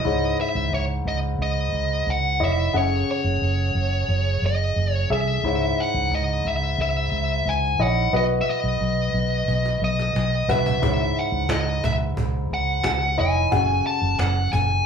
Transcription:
Already playing: D#5
0.05 C#2 G#2 E4 C#5
0.41 E5
0.55 C#2
0.72 C#2 C#5
1.05 C#2 D#5
1.38 C#2 D#5
1.72 C#2
2.07 C#2 F#5
2.40 F1 E4 C#5 D#5
2.44 E5
2.73 F#1 C#3 G#4 A4 C#5 F#5
3.11 C#5
3.24 F#1
3.42 F#1
3.75 F#1
4.08 F#1
4.42 F#1
4.46 D#5
4.76 F#1
4.93 C#5
5.10 C2 G#4 A4 E5
5.43 C#2 G#2 E4 C#5
5.80 F#5
5.94 C#2
6.11 C#2 D#5
6.45 C#2 E5
6.78 C#2 E5
7.12 C#2
7.45 C#2 G#5
7.79 A#1 E4 C#5 D#5 F#5
8.13 B1 F#4 B4 D#5
8.41 E5
8.50 D#5
8.63 B1
8.81 B1
9.14 B1
9.48 B1, cajon slap
9.66 cajon slap
9.82 B1 D#5
9.99 cajon slap
10.15 B1, cajon slap
10.48 C2 F#4 B4 E5 F#5, cajon bass
10.66 cajon bass
10.82 C#2 G#2 E4 C#5, cajon bass
11.17 F#5, cajon slap
11.32 C#2, cajon slap
11.49 C#2 D#5, cajon slap
11.66 cajon slap
11.83 C#2 E5, cajon bass
12.00 cajon slap
12.17 C#2, cajon bass
12.50 C#2 F#5, cajon slap
12.67 cajon slap
12.83 C#2, cajon slap
13.18 F1 E4 C#5 D#5 G#5, cajon slap
13.51 F#1 C#3 F#4 A4 F#5, cajon bass
13.86 A5, cajon slap
14.01 F#1, cajon slap
14.19 F#1 F#5, cajon slap
14.36 cajon slap
14.53 F#1 G#5, cajon bass
14.69 cajon slap

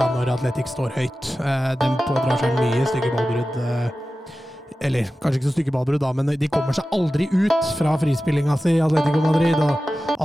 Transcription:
0.01 E4
1.81 D4
1.99 F4
2.16 E4
2.30 D4
2.39 A#3 D4
2.57 A3
2.72 A#3
2.86 A3
3.02 A#3
3.18 A3
6.53 E4
7.00 D#4
7.12 D4
7.50 E4
8.97 D4
9.06 D4
9.14 D4
9.25 D4
9.34 D4
9.45 D4
9.53 D4
9.61 D4
9.69 D4
9.87 A3
10.09 D4

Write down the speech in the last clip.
da, når Atletic står høyt. Eh, de pådrar seg mye stygge ballbrudd. Eh, eller kanskje ikke så stygge ballbrudd, da, men de kommer seg aldri ut fra frispillinga si i Atletico Madrid. Og